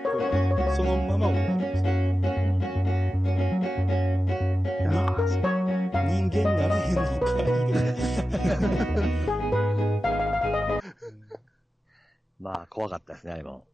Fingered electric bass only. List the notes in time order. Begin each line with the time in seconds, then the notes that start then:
0.32 F#2
0.57 C#2
1.09 F#2
1.48 F#3
1.73 F#2
2.36 F#2
2.75 F#2
3.13 F#2
3.52 F#3
3.77 F#2
4.40 F#2
4.79 F#2
5.17 F#2
5.43 F#3
5.94 F#2
6.33 F#2
6.83 C2
7.21 B1
7.46 B2
7.98 B1
8.37 B1
8.88 D#2
9.25 G#1
9.52 G#2
10.04 G#1
10.43 G#1